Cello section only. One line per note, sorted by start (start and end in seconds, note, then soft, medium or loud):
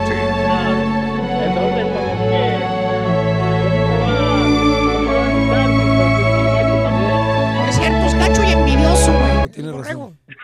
0.00 1.22 A3 soft
1.21 1.92 F#3 soft
1.91 2.14 G#3 soft
2.14 3.09 F#3 soft
3.08 4.10 E3 soft
4.09 5.05 D4 medium
5.05 6.88 C#4 soft
6.88 7.55 A3 medium
7.55 7.79 B3 medium
7.79 8.70 A3 medium
8.71 9.45 G#3 medium